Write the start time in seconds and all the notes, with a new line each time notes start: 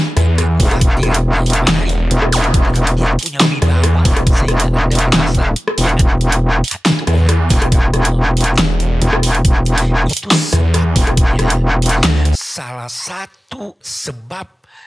0.17 E2, cross-stick, closed hi-hat
0.38 cross-stick, closed hi-hat
0.60 E1, kick, open hi-hat
0.71 cross-stick, closed hi-hat
0.81 kick, closed hi-hat
1.03 E1, cross-stick, closed hi-hat
1.14 closed hi-hat
1.46 closed hi-hat, open hi-hat
1.53 closed hi-hat
1.68 E1, snare, clap, closed hi-hat
1.89 closed hi-hat
2.11 E1, closed hi-hat
2.22 cross-stick
2.32 open hi-hat, zap
2.44 closed hi-hat
2.54 E1, kick, closed hi-hat
2.76 closed hi-hat
2.87 closed hi-hat
3.19 closed hi-hat, open hi-hat
3.26 closed hi-hat
3.40 snare, clap, closed hi-hat
3.62 E2, cross-stick, closed hi-hat
3.84 cross-stick, closed hi-hat
4.05 E1, kick, open hi-hat
4.17 cross-stick, closed hi-hat
4.27 kick, closed hi-hat
4.48 E1, cross-stick, closed hi-hat
4.60 closed hi-hat
4.91 closed hi-hat, open hi-hat
4.99 closed hi-hat
5.13 E1, snare, clap, closed hi-hat
5.35 kick, closed hi-hat
5.56 closed hi-hat
5.68 cross-stick
5.78 E1, open hi-hat
5.89 closed hi-hat
5.99 E1, kick, closed hi-hat
6.21 closed hi-hat
6.32 closed hi-hat
6.64 closed hi-hat, open hi-hat
6.71 closed hi-hat
6.86 snare, clap, closed hi-hat
7.07 E2, cross-stick, closed hi-hat
7.29 cross-stick, closed hi-hat
7.50 E1, kick, open hi-hat
7.62 cross-stick, closed hi-hat
7.72 kick, closed hi-hat
7.94 E1, cross-stick, closed hi-hat
8.05 closed hi-hat
8.37 closed hi-hat, open hi-hat
8.44 closed hi-hat
8.58 E1, snare, clap, closed hi-hat
8.80 closed hi-hat
9.02 E1, closed hi-hat
9.13 cross-stick
9.23 open hi-hat
9.35 closed hi-hat
9.45 E1, kick, closed hi-hat
9.66 closed hi-hat
9.78 closed hi-hat
10.09 closed hi-hat, open hi-hat
10.17 closed hi-hat
10.31 snare, clap, closed hi-hat
10.53 E2, cross-stick, closed hi-hat
10.74 cross-stick, closed hi-hat
10.96 E1, kick, open hi-hat
11.07 cross-stick, closed hi-hat
11.17 kick, closed hi-hat
11.39 E1, cross-stick, closed hi-hat
11.50 closed hi-hat
11.82 closed hi-hat, open hi-hat
11.89 closed hi-hat
12.04 D2, snare, clap, closed hi-hat
12.25 closed hi-hat